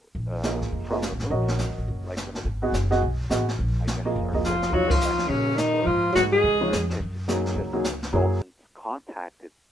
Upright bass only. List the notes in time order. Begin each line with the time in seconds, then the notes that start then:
0.15 A#1
0.61 G#1
0.72 F1
1.12 A#1
1.21 G#1
1.30 A#1
1.69 C#2
1.78 A1
1.88 F#1
2.44 G#1
2.72 F#1
3.02 B1
3.30 A1
3.59 A#1
4.16 F1
4.72 D#2
5.30 A#2
5.87 G#2
6.15 G#2
6.44 C#2
6.73 F2
7.00 F#2
7.56 C#2
8.13 F#2